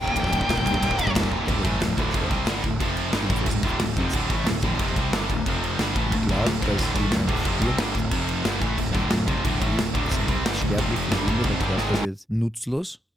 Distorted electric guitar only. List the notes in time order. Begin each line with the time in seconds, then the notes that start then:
0.01 A#2
0.07 D#2 A#2
0.15 D#2 A#2
0.24 D#2 A#2
0.31 D#2 A#2
0.39 D#2 A#2
0.46 D#2 A#2
0.54 D#2 A#2
0.61 D#2 A#2
0.70 D#2 A#2
0.78 D#2 A#2
0.85 D#2 A#2
0.94 D#2 A#2
1.00 D#2 A#2
1.09 D#2 A#2
1.17 D#2 A#2
1.24 D#2 A#2
1.32 D#2 A#2
1.40 D#2 A#2
1.46 D2 A2 D3
1.63 A2 E3 A3
1.81 D2 A2
1.97 D2 A2 D3
2.14 F2 C3 F3
2.30 C3 G3 C4
2.47 G2 D3 G3
2.62 D2 A2
2.80 F2 C3 F3
3.13 G2 D3 G3
3.31 A2 E3 A3
3.48 D2 A2
3.63 D2 A2 D3
3.82 D2 A2
3.98 F2 C3 F3
4.14 D2 A2 D3
4.31 A2 E3 A3
4.47 D2 A2
4.63 D2 A2 D3
4.80 F2 C3 F3
4.97 C3 G3 C4
5.14 G2 D3 G3
5.32 D2 A2
5.47 F2 C3 F3
5.80 G2 D3 G3
5.96 A2 E3 A3
6.14 D2 A2
6.30 D2 A2 D3
6.47 D2 A2
6.62 F2 C3 F3
6.79 D2 A2 D3
6.95 A2 E3 A3
7.11 D2 A2
7.27 D2 A2 D3
7.45 F2 C3 F3
7.62 C3 G3 C4
7.78 G2 D3 G3
7.95 D2 A2
8.12 F2 C3 F3
8.45 G2 D3 G3
8.60 A2 E3 A3
8.78 D2 A2
8.93 D2 A2 D3
9.10 D2 A2
9.27 F2 C3 F3
9.44 D2 A2 D3
9.60 A2 E3 A3
9.77 D2 A2
9.94 D2 A2 D3
10.11 F2 C3 F3
10.28 C3 G3 C4
10.44 G2 D3 G3
10.62 D2 A2
10.78 F2 C3 F3
11.12 G2 D3 G3
11.28 G2 D3 G3
11.44 F2 C3 F3
11.61 G2 D3 G3
11.77 G#2 D#3 G#3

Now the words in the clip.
weil ich mich, Mhm. mich mit keinem mehr unterhalten kann, der gestorben ist. Ebenfalls nicht mit jetzt bekannten Mitteln. Ich glaube, dass jemand stirbt, seine, Leb seine sterbliche Hülle, der Körper wird nutzlos.